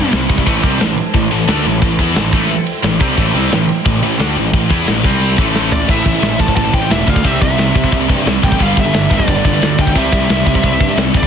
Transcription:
Already playing: distorted electric guitar G3 C4, string section E4 G4 C5 G5
0.00 distorted electric guitar C3
0.05 distorted electric guitar C3 G3
0.12 picked electric bass C2, distorted electric guitar C3 G3 C4, snare, ride
0.29 picked electric bass C2, distorted electric guitar C3 G3, kick, ride
0.38 distorted electric guitar C3 G3, kick
0.45 picked electric bass A1, distorted electric guitar A2 E3 A3, string section E4 A4 C5 A5, kick, ride
0.62 picked electric bass C2, distorted electric guitar C3 G3 C4, kick, ride
0.80 picked electric bass A1, distorted electric guitar A2 E3, snare, ride
0.98 ride
1.14 picked electric bass A1, distorted electric guitar A2 E3, kick, ride
1.31 picked electric bass A1, distorted electric guitar A2 E3, ride
1.48 picked electric bass D2, distorted electric guitar D3 A3 D4, snare, ride
1.65 picked electric bass A1, distorted electric guitar A2 E3, ride
1.81 picked electric bass A1, distorted electric guitar A2 E3, kick, ride
1.99 picked electric bass E2, distorted electric guitar E3 B3 E4, kick, ride
2.15 picked electric bass A1, distorted electric guitar A2 E3, snare, ride
2.33 picked electric bass A1, distorted electric guitar A2 E3 A3, kick, ride
2.48 string section G5, ride
2.66 ride
2.83 picked electric bass A1, distorted electric guitar A2 E3, snare, ride
3.00 picked electric bass C2, distorted electric guitar C3 G3 C4, kick, ride
3.17 picked electric bass A1, distorted electric guitar A2 E3 A3, kick, ride
3.34 picked electric bass C2, distorted electric guitar C3 G3 C4, ride
3.52 picked electric bass A1, distorted electric guitar A2 E3, snare, ride
3.69 ride
3.86 picked electric bass A1, distorted electric guitar A2 E3, kick, ride
4.03 picked electric bass A1, distorted electric guitar A2 E3, ride
4.19 picked electric bass D2, distorted electric guitar D3 A3 D4, snare, ride
4.36 picked electric bass A1, distorted electric guitar A2 E3, ride
4.53 picked electric bass A1, distorted electric guitar A2 E3, kick, ride
4.70 picked electric bass E2, distorted electric guitar E3 B3 E4, kick, ride
4.87 picked electric bass A1, distorted electric guitar A2 E3, snare, ride
5.04 picked electric bass C2, distorted electric guitar C3 G3 C4, string section C4 G4 C6, kick, ride
5.21 ride
5.36 picked electric bass A1, distorted electric guitar A2 E3 A3, string section E4 C5 A5, kick, ride
5.55 snare
5.72 lead electric guitar D5, floor tom
5.88 picked electric bass A1, distorted electric guitar A2 E3 A3, string section A3 E4 B4 C5, lead electric guitar E5, kick, crash
6.05 picked electric bass A1, distorted electric guitar A2 E3, lead electric guitar E5, kick, ride
6.15 distorted electric guitar A2 E3
6.22 picked electric bass A1, distorted electric guitar A2 E3, snare, ride
6.39 picked electric bass A1, distorted electric guitar A2 E3, lead electric guitar A5, kick, ride
6.48 distorted electric guitar A2 E3, kick
6.56 picked electric bass A1, distorted electric guitar A2 E3, lead electric guitar A5, kick, ride
6.65 distorted electric guitar A2 E3
6.72 picked electric bass A1, distorted electric guitar A2 E3 A3, lead electric guitar G5, kick, ride
6.82 distorted electric guitar A2 E3
6.90 picked electric bass E1, distorted electric guitar A2 E3 A3, lead electric guitar E5, snare, ride
7.08 picked electric bass D2, distorted electric guitar A2 E3, lead electric guitar F5, kick, ride
7.16 distorted electric guitar A2 E3, kick
7.24 picked electric bass C2, distorted electric guitar C3 G3 C4, string section C4 G4 D5 E5, lead electric guitar E5, kick, ride
7.41 picked electric bass C2, distorted electric guitar C3 G3, lead electric guitar E5, kick, ride
7.49 distorted electric guitar C3 G3
7.58 picked electric bass C2, distorted electric guitar C3 G3, snare, ride
7.75 distorted electric guitar C3 G3, picked electric bass C3, kick, ride
7.84 distorted electric guitar C3 G3, kick
7.92 picked electric bass C2, distorted electric guitar C3 G3, kick, ride
8.00 distorted electric guitar C3 G3
8.08 picked electric bass G2, distorted electric guitar C3 G3 C4, kick, ride
8.17 distorted electric guitar C3 G3
8.25 picked electric bass C2, distorted electric guitar C3 G3 C4, snare, ride
8.42 picked electric bass A1, distorted electric guitar C3 G3, lead electric guitar G5, kick, ride
8.51 distorted electric guitar C3 G3, kick
8.59 picked electric bass G1, distorted electric guitar G2 D3 G3, string section G3 D4 A4 B4, lead electric guitar F5, kick, ride
8.77 picked electric bass G1, distorted electric guitar G2 D3, lead electric guitar E5, kick, ride
8.84 distorted electric guitar G2 D3
8.93 picked electric bass G1, distorted electric guitar G2 D3, snare, ride
9.10 picked electric bass G1, distorted electric guitar G2 D3, lead electric guitar D5, kick, ride
9.18 distorted electric guitar G2 D3, kick
9.27 picked electric bass G1, distorted electric guitar G2 D3, kick, ride
9.36 distorted electric guitar G2 D3
9.44 picked electric bass G1, distorted electric guitar G2 D3 G3, kick, ride
9.53 distorted electric guitar G2 D3
9.62 picked electric bass D2, distorted electric guitar G2 D3 G3, snare, ride
9.78 picked electric bass D2, distorted electric guitar G2 D3, lead electric guitar G5, kick, ride
9.87 distorted electric guitar G2 D3, kick
9.94 picked electric bass C2, distorted electric guitar C3 G3 C4, string section C4 G4 D5 E5, kick, ride
9.98 lead electric guitar E5
10.12 picked electric bass C2, distorted electric guitar C3 G3, kick, ride
10.20 distorted electric guitar C3 G3
10.29 picked electric bass C2, distorted electric guitar C3 G3, snare, ride
10.46 picked electric bass C3, distorted electric guitar C3 G3, kick, ride
10.55 distorted electric guitar C3 G3, kick
10.63 picked electric bass C2, distorted electric guitar C3 G3, kick, ride
10.73 distorted electric guitar C3 G3
10.79 picked electric bass G2, distorted electric guitar C3 G3 C4, kick, ride
10.89 distorted electric guitar C3 G3
10.97 picked electric bass C2, distorted electric guitar C3 G3 C4, snare, ride
11.14 picked electric bass G#1, distorted electric guitar C3 G3, lead electric guitar D5, kick, ride
11.23 distorted electric guitar C3 G3, kick

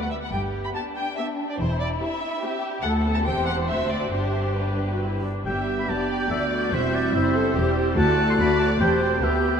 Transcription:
Already playing: double bass section D2, cello section D2, viola section A3
0.01 violin section F#5
0.11 viola section G3, violin section E5
0.21 violin section F#5
0.33 double bass section G1, cello section G2, violin section G4 G5
0.64 violin section B5
0.75 viola section B3 G4, violin section D4 A5
0.96 violin section G5
1.17 viola section B3 G4, violin section E5
1.50 violin section D5
1.59 double bass section E1, cello section E2, violin section E4 C5
1.80 violin section D5
2.01 viola section C4 G4, violin section E5
2.42 viola section C4 G4, violin section G4
2.83 double bass section D2, cello section D2, viola section A3 A4, violin section A4 F#5
3.04 viola section B3
3.15 violin section A5
3.25 double bass section E1, cello section E2, viola section C4 G4, violin section C5 G5
3.46 violin section F#5
3.68 cello section D2, double bass section D2, viola section C4 F#4, violin section E5
3.90 violin section D5
4.11 double bass section G1, cello section G2, viola section D4 G4, violin section G4 C5
4.56 viola section D4, violin section B4
4.91 viola section F#4
5.02 viola section E4
5.24 viola section D4
5.45 double bass section G1, cello section G2, viola section G3 G4, clarinet B3, french horn section B3 D4, violin section E5, oboe G5, flute G6
5.80 oboe B5
5.88 double bass section F#1, cello section F#2, viola section B3 G4, violin section D5, oboe A5
6.10 oboe G5
6.30 double bass section D2, cello section D2, viola section A3 F#4, violin section D5, oboe E5
6.64 oboe D5
6.72 double bass section E1, cello section E2, viola section G3, french horn section C4 E4, clarinet C4, violin section C5 E5, oboe C5
6.95 oboe D5
7.13 double bass section F#1, cello section F#2, viola section E4, violin section C5, oboe E5
7.34 viola section A4
7.54 double bass section E1, cello section E2, viola section G3 G4, violin section G4
7.95 double bass section D2, cello section D2, viola section A3 F#4, clarinet A3, french horn section A3 F#4, violin section A4 D5, oboe A5, flute F#6
8.30 oboe C6
8.38 double bass section D2, cello section D3, viola section F#4, violin section D5, oboe B5
8.60 oboe A5
8.79 double bass section E1, cello section E2, viola section C4 G4, clarinet C4, french horn section C4 G4, violin section C5, oboe G5, flute G6
9.02 oboe G5
9.21 double bass section D2, cello section D2, viola section B3 G4, french horn section B3 G4, clarinet B3, violin section G4 B4, oboe E5, flute G6

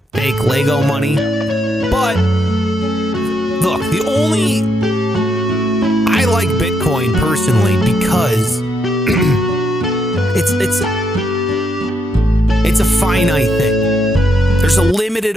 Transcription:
0.13 steel-string acoustic guitar A2, lead electric guitar A4
0.47 steel-string acoustic guitar C#4, lead electric guitar B4
0.81 steel-string acoustic guitar E4, lead electric guitar C#5
1.14 steel-string acoustic guitar C#4, lead electric guitar D5
1.41 lead electric guitar D5
1.47 steel-string acoustic guitar E4, lead electric guitar C#5
1.80 steel-string acoustic guitar C#4, lead electric guitar B4
2.14 steel-string acoustic guitar F#2, lead electric guitar A4
2.47 steel-string acoustic guitar A3
2.81 steel-string acoustic guitar C#4
3.14 steel-string acoustic guitar A3, lead electric guitar F#4
3.48 steel-string acoustic guitar C#4
3.81 steel-string acoustic guitar A3, lead electric guitar A4
4.14 steel-string acoustic guitar A2
4.48 steel-string acoustic guitar C#4
4.81 lead electric guitar G4, steel-string acoustic guitar A4
5.14 steel-string acoustic guitar A3, lead electric guitar F#4
5.49 steel-string acoustic guitar E4
5.81 steel-string acoustic guitar C#4, lead electric guitar E4
6.15 steel-string acoustic guitar F#2, lead electric guitar A4
6.48 steel-string acoustic guitar A3
6.81 lead electric guitar G4
7.14 steel-string acoustic guitar F#3, lead electric guitar F#4
7.47 steel-string acoustic guitar C#4
7.80 steel-string acoustic guitar A3, lead electric guitar A4
8.14 steel-string acoustic guitar B2
8.47 steel-string acoustic guitar B3
8.85 lead electric guitar G4
9.15 steel-string acoustic guitar F#3, lead electric guitar F#4
9.48 steel-string acoustic guitar D4
9.80 steel-string acoustic guitar B3, lead electric guitar A4
10.13 steel-string acoustic guitar G2
10.18 lead electric guitar B4
10.48 steel-string acoustic guitar B3
10.81 steel-string acoustic guitar G4, lead electric guitar A4
11.14 steel-string acoustic guitar G3, lead electric guitar G4
11.48 steel-string acoustic guitar D4
11.81 steel-string acoustic guitar B3
12.14 fingered electric bass A1, steel-string acoustic guitar A2
12.48 steel-string acoustic guitar C#4, lead electric guitar A4
12.82 steel-string acoustic guitar A4
13.15 steel-string acoustic guitar A3, lead electric guitar C#5
13.48 steel-string acoustic guitar E4
13.81 steel-string acoustic guitar C#4
14.14 fingered electric bass F#1, steel-string acoustic guitar F#2, lead electric guitar B4
14.48 steel-string acoustic guitar A3
14.82 steel-string acoustic guitar F#4

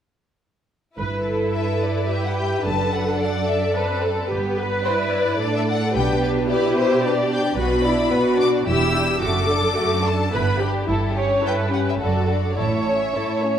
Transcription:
0.97 double bass section G1, cello section G2, violin section E4 B4, viola section B4
1.26 viola section A4
1.53 violin section B4 E5
1.82 violin section D5
2.09 viola section G4, violin section E5
2.25 violin section F#5
2.35 violin section G5
2.64 double bass section F#1, cello section F#2, violin section D4 A5, viola section A4
2.92 violin section F#5
3.20 violin section D5 F#5
3.47 violin section E5
3.75 violin section C4 A4 D5, viola section B4
4.04 viola section A4
4.29 double bass section G1, cello section G2, violin section B3 B4, viola section G4
4.57 viola section B4
4.84 violin section E4 C5 D5
5.13 violin section B4
5.39 cello section A2, violin section D4 D5, viola section A4
5.56 violin section E5
5.68 violin section F#5
5.94 double bass section B1, cello section B2, violin section D4 B4 G5, viola section G4
6.22 violin section D5
6.48 violin section E4 B4 D5, viola section G4
6.78 violin section C5
7.03 violin section D4 B4 D5
7.32 violin section G5
7.57 double bass section B1, cello section B2, violin section B3 B4 B5, viola section F#4
7.84 violin section D4 D5, viola section E4
8.11 cello section B2, violin section B3 B4, viola section F#4
8.38 violin section D4 D5 D6
8.67 double bass section E1, cello section E2, violin section E4 G4 E6, viola section G4
8.94 violin section D4 E4
9.21 double bass section F#1, cello section F#2, violin section A3 F#4 D6, viola section A4
9.49 violin section D4 A4
9.75 cello section F#2, violin section A3 F#4
10.04 violin section D4 A4 A5
10.31 double bass section G1, cello section G2, violin section B3 E4 B5, viola section B4
10.59 violin section D4 G4, viola section G4
10.88 double bass section G1, cello section G2, violin section E4 A4, viola section E4
11.15 violin section C#4 G4, viola section C#5
11.42 cello section G2, violin section E4 A4, viola section B4
11.47 violin section G5
11.70 violin section C#4 G4 F#5
11.88 violin section E5
11.99 double bass section F#1, cello section F#2, violin section F#4 A4 D5, viola section A4
12.28 violin section D4 F#4
12.56 double bass section A1, cello section A2, violin section E4 A4 E5, viola section C#5
12.86 violin section C#4 C#5
13.15 cello section A2, violin section E4 A4
13.43 violin section C#4 C#5

